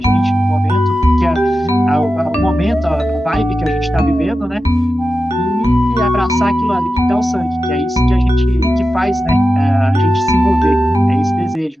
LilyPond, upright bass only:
\new Staff \with { instrumentName = "Upright bass" } { \clef bass \time 7/8 \key e \dorian \tempo 4 = 91 g,4. d,4 g,4 | d,4. a,,4 d,4 | e,4. b,,4 e,4 | e,4. b,,4 d,4 |
g,4. d,4 g,4 | }